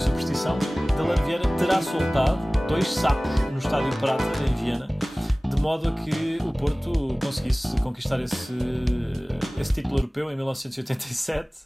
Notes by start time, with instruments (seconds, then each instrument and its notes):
Already playing: analog synth pad D3 G3 E4 B4, tine electric piano G3 B3 D4 E4 B4
0.06 slap bass E2, kick, closed hi-hat
0.34 tine electric piano G3 B3 D4 E4 A4, closed hi-hat
0.49 slap bass B1
0.61 snare, clap, closed hi-hat
0.76 slap bass D2, horn section E4 G4 B4
0.89 tine electric piano G3 B3 D4 E4 G4, kick, closed hi-hat
1.04 slap bass G2
1.16 horn section E4 G4 B4, kick, closed hi-hat
1.43 slap bass E2, tine electric piano G3 B3 D4 E4 G4, kick, closed hi-hat
1.59 horn section E4 G4 B4
1.71 slap bass E3, snare, clap, closed hi-hat
1.86 tine electric piano G3 B3 D4 E4 B4
1.99 slap bass E2, horn section E4 G4 B4, closed hi-hat
2.14 slap bass G#1
2.27 slap bass A1, analog synth pad C3 D4, kick, closed hi-hat
2.54 tine electric piano A3 C4 D4 G4 B4, kick, closed hi-hat
2.69 slap bass G1
2.82 snare, clap, closed hi-hat
2.96 slap bass A1, horn section E4 G4 B4
3.09 tine electric piano A3 C4 D4 G4 B4, kick, closed hi-hat
3.24 slap bass D2
3.37 horn section E4 G4 B4, kick, closed hi-hat
3.64 slap bass A1, tine electric piano A3 C4 D4 G4 B4, closed hi-hat
3.79 horn section E4 G4 B4
3.92 slap bass A2, clap
4.06 tine electric piano A3 C4 D4 G4 A4, clap
4.19 slap bass A1, horn section E4 G4 B4, clap
4.34 slap bass G#1, clap
4.47 slap bass A1, kick, closed hi-hat
4.74 closed hi-hat
4.89 slap bass G1
5.02 snare, clap, closed hi-hat
5.16 slap bass A1
5.30 kick, closed hi-hat
5.44 slap bass C2
5.57 kick, closed hi-hat
5.84 slap bass A1, kick, closed hi-hat
6.12 slap bass A2, snare, clap, closed hi-hat
6.39 slap bass A1, closed hi-hat
6.54 slap bass E1
6.67 slap bass F1, kick, closed hi-hat
6.94 kick, closed hi-hat
7.09 slap bass E1
7.22 snare, clap, closed hi-hat
7.37 slap bass F1
7.50 kick, closed hi-hat
7.64 slap bass A1
7.77 kick, closed hi-hat
8.04 slap bass F1, closed hi-hat
8.32 slap bass F2, snare, clap, closed hi-hat
8.60 slap bass E1, closed hi-hat
8.75 slap bass D#1
8.87 slap bass E1, kick, closed hi-hat
9.15 closed hi-hat
9.29 slap bass E1
9.42 snare, clap, closed hi-hat
9.57 slap bass G1
9.70 kick, closed hi-hat
9.84 slap bass B1
9.97 kick, closed hi-hat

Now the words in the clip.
superstição, Delane Vieira terá soltado dois sapos no estádio Prater, em Viena, de modo a que o Porto conseguisse conquistar esse, esse título europeu em 1987.